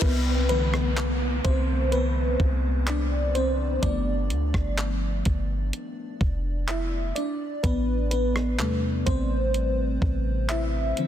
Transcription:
0.01 1.41 C2 loud
0.01 0.47 B3 medium
0.01 0.48 B4 loud
0.01 kick loud
0.01 closed hi-hat medium
0.01 crash loud
0.01 downlifter medium
0.49 1.13 D3 medium
0.49 1.13 E3 medium
0.49 1.13 A3 soft
0.49 1.42 B3 medium
0.49 1.47 B4 medium
0.49 closed hi-hat medium
0.74 cross-stick medium
0.97 clap loud
0.97 closed hi-hat medium
1.44 2.36 C2 loud
1.44 1.90 C4 medium
1.44 1.94 C5 loud
1.44 kick loud
1.44 closed hi-hat medium
1.92 2.84 B3 medium
1.92 2.83 B4 medium
1.92 closed hi-hat medium
2.40 3.79 C2 loud
2.40 kick loud
2.87 3.33 D4 medium
2.87 3.36 D5 medium
2.87 clap loud
2.87 closed hi-hat medium
3.35 3.80 C4 medium
3.35 3.79 C5 medium
3.35 closed hi-hat medium
3.82 4.32 G1 loud
3.82 7.12 F3 medium
3.82 7.13 A3 medium
3.82 7.13 B3 medium
3.82 5.22 D4 medium
3.82 5.21 D5 medium
3.82 kick loud
3.82 closed hi-hat medium
4.30 4.53 D2 loud
4.30 closed hi-hat medium
4.54 5.23 G1 loud
4.54 kick loud
4.54 cross-stick medium
4.78 clap loud
4.78 closed hi-hat medium
5.25 5.72 G1 loud
5.25 kick loud
5.25 closed hi-hat medium
5.73 closed hi-hat medium
6.21 7.12 F1 loud
6.21 kick loud
6.68 7.14 E4 medium
6.68 7.17 E5 medium
6.68 clap loud
6.68 closed hi-hat medium
7.15 7.61 D4 medium
7.15 7.65 D5 medium
7.15 closed hi-hat medium
7.63 8.61 A1 loud
7.63 8.09 B3 medium
7.63 8.10 B4 medium
7.63 kick loud
7.63 closed hi-hat medium
8.11 9.03 B3 medium
8.11 9.09 B4 medium
8.11 closed hi-hat medium
8.36 cross-stick medium
8.59 9.04 E2 medium
8.59 9.98 C3 medium
8.59 9.98 G3 medium
8.59 9.99 A3 medium
8.59 clap loud
8.59 closed hi-hat medium
9.06 9.98 A1 loud
9.06 10.46 C4 medium
9.06 10.54 C5 loud
9.06 kick loud
9.06 closed hi-hat medium
9.54 closed hi-hat medium
10.02 10.93 A1 loud
10.02 kick loud
10.49 11.07 E4 medium
10.49 11.07 E5 loud
10.49 clap loud
10.49 closed hi-hat medium
10.97 11.07 D3 medium
10.97 11.07 F3 medium
10.97 11.07 C4 medium
10.97 closed hi-hat medium

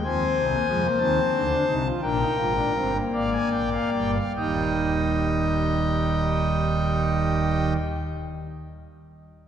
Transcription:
0.04 0.24 F2 medium
0.04 0.24 F3 medium
0.04 0.45 C4 medium
0.04 1.74 C5 medium
0.04 0.87 G#5 medium
0.36 0.56 C2 loud
0.36 0.56 C3 medium
0.52 0.66 A#3 medium
0.67 0.88 F2 loud
0.67 0.87 F3 loud
0.67 0.81 G#3 medium
0.84 0.98 A#3 medium
0.99 1.20 D#2 loud
0.99 1.20 D#3 loud
0.99 1.43 C4 medium
0.99 1.87 A5 medium
1.32 1.54 D2 medium
1.32 1.54 D3 medium
1.50 1.65 D4 medium
1.67 1.89 C2 medium
1.67 1.89 C3 medium
1.67 1.82 D#4 medium
1.86 2.00 F4 medium
2.02 2.24 A#1 medium
2.02 2.24 A#2 medium
2.02 2.18 D4 medium
2.02 2.97 A#4 medium
2.02 2.97 G5 medium
2.20 2.35 D#4 medium
2.38 2.61 G#1 medium
2.38 2.61 G#2 medium
2.38 2.53 F4 loud
2.57 2.72 D4 medium
2.75 2.98 G1 medium
2.75 2.99 G2 medium
2.75 2.91 C4 medium
2.95 4.16 A#3 medium
3.13 3.37 G#1 medium
3.13 3.37 G#2 medium
3.13 4.18 D5 medium
3.13 3.30 F5 medium
3.32 3.49 G#5 medium
3.52 3.77 A#1 medium
3.52 3.77 A#2 medium
3.52 3.69 G5 medium
3.72 3.90 F5 medium
3.93 4.19 G1 medium
3.93 4.19 G2 medium
3.93 4.11 G5 medium
4.14 4.32 F5 medium
4.36 7.73 D#1 medium
4.36 7.73 D#2 medium
4.36 7.76 D#3 medium
4.36 7.76 G3 medium
4.36 7.73 D#4 medium
4.36 7.73 D#5 medium
4.36 7.73 G5 medium

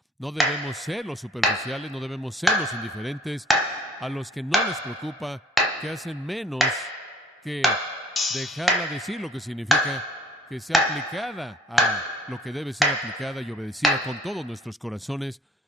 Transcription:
0.40 finger snap loud
1.43 finger snap loud
2.47 finger snap loud
3.50 finger snap loud
4.54 finger snap loud
5.57 finger snap loud
6.61 finger snap loud
7.64 finger snap loud
8.16 crash medium
8.68 finger snap loud
9.71 finger snap loud
10.75 finger snap loud
11.78 finger snap loud
12.82 finger snap loud
13.85 finger snap loud

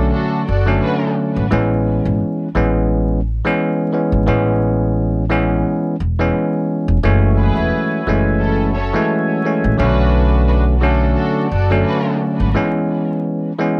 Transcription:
0.00 0.42 D3 medium
0.00 0.43 F#3 medium
0.00 0.43 A3 medium
0.00 0.43 C#4 loud
0.12 0.40 D4 medium
0.12 0.40 F#4 medium
0.12 0.40 A4 loud
0.48 0.78 F#1 loud
0.48 0.76 F#4 loud
0.48 0.76 A4 medium
0.48 0.76 D5 loud
0.66 1.45 D3 medium
0.66 1.45 F#3 medium
0.66 1.45 A3 medium
0.66 1.46 C#4 loud
0.82 1.10 D4 loud
0.82 1.10 F#4 loud
0.82 1.10 B4 loud
1.36 1.49 G#1 medium
1.51 1.97 A1 loud
1.51 2.47 E3 loud
1.51 2.48 G#3 medium
1.51 2.48 B3 medium
1.51 2.48 C#4 loud
2.05 2.18 G#1 medium
2.55 3.39 A1 medium
2.55 3.19 E3 loud
2.55 3.19 G#3 medium
2.55 3.20 B3 medium
2.55 3.20 C#4 loud
3.44 3.90 E3 loud
3.44 3.90 G#3 medium
3.44 3.91 B3 medium
3.44 3.91 C#4 loud
3.92 4.25 E3 medium
3.92 4.25 G#3 medium
3.92 4.25 B3 medium
3.92 4.26 C#4 medium
4.12 4.25 G#1 loud
4.27 5.62 A1 loud
4.27 5.23 E3 medium
4.27 5.24 G#3 medium
4.27 5.24 B3 medium
4.27 5.24 C#4 loud
5.29 5.94 E3 loud
5.29 5.95 G#3 medium
5.29 5.95 B3 medium
5.29 5.95 C#4 loud
6.00 6.29 E1 loud
6.19 6.97 E3 medium
6.19 6.97 G#3 medium
6.19 6.98 B3 medium
6.19 6.98 C#4 loud
6.88 7.01 E1 loud
7.03 7.49 F#1 loud
7.03 7.99 E3 medium
7.03 9.77 F#3 medium
7.03 8.00 G#3 medium
7.03 8.00 A3 loud
7.03 8.00 C#4 loud
7.03 12.51 F#4 medium
7.03 9.77 C#5 medium
7.03 9.77 E5 medium
7.03 9.77 G#5 medium
7.38 8.03 E4 loud
7.38 8.03 G#4 medium
7.38 8.03 B4 loud
7.57 7.70 E1 medium
8.07 8.91 F#1 medium
8.07 8.71 E3 medium
8.07 8.71 G#3 medium
8.07 8.72 A3 medium
8.07 8.72 C#4 loud
8.42 8.70 C#4 medium
8.42 8.70 E4 medium
8.42 8.70 A4 loud
8.76 9.03 C#4 medium
8.76 9.03 A4 medium
8.76 9.03 C#5 loud
8.93 9.40 E3 medium
8.93 9.41 G#3 medium
8.93 9.41 A3 medium
8.93 9.41 C#4 loud
9.44 9.77 E3 medium
9.44 9.77 G#3 medium
9.44 9.77 A3 medium
9.44 9.78 C#4 medium
9.64 9.77 A1 loud
9.78 11.13 B1 loud
9.78 10.75 D3 medium
9.78 10.75 F#3 medium
9.78 10.75 A3 medium
9.78 10.76 C#4 loud
9.78 10.45 D4 loud
9.78 10.45 F#4 loud
9.78 10.45 B4 loud
10.47 10.63 D4 medium
10.47 10.63 F#4 medium
10.47 10.63 B4 loud
10.81 11.46 D3 medium
10.81 11.46 F#3 medium
10.81 11.47 A3 medium
10.81 11.47 C#4 loud
10.81 11.10 D4 medium
10.81 11.10 F#4 medium
10.81 11.10 A4 loud
11.16 11.44 D4 medium
11.16 11.44 F#4 medium
11.16 11.44 A4 loud
11.51 11.81 F#1 loud
11.51 11.79 F#4 medium
11.51 11.79 A4 loud
11.51 11.79 D5 loud
11.70 12.49 D3 medium
11.70 12.49 F#3 medium
11.70 12.49 A3 medium
11.70 12.50 C#4 loud
11.86 12.14 D4 loud
11.86 12.14 F#4 loud
11.86 12.14 B4 loud
12.40 12.53 G#1 medium
12.54 13.51 E3 loud
12.54 13.51 G#3 medium
12.54 13.51 B3 medium
12.54 13.52 C#4 loud
13.58 13.80 E3 medium
13.58 13.80 G#3 medium
13.58 13.80 B3 medium
13.58 13.80 C#4 loud

